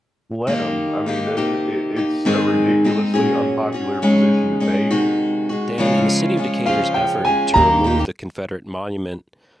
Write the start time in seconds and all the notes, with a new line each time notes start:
0.47 D#3 A#3 D#4 G4
1.06 D#3 A#3 D#4 G4
1.37 C3 D#3 A#3 D#4 G4
1.96 A#3 D#4 G4
2.25 G#2 D#3 G#3 C4 D#4 G#4
2.84 G#3 C4 D#4 G#4
3.14 A#2 F#3 C#4 F#4 G#4
3.72 C#4 F#4 G#4
4.02 C#3 G#3 C#4 D#4 G#4
4.60 G#3 C#4 D#4 G#4
4.91 C3 D#3 G#3 D#4 F#4
5.49 G#3 D#4 F#4
5.78 C#3 F3 G#3 C#4 F4
6.37 F3 G#3 C#4 F4
6.66 C#3 F3 G#3 C#4 F4 F5
6.94 G5
7.25 G#3 C#4 F4 G#5
7.54 D#2 D#3 A#3 D#4 A#5
7.58 G4
7.84 D#3 A#3 D#4 G4
7.99 A#3 D#4 G4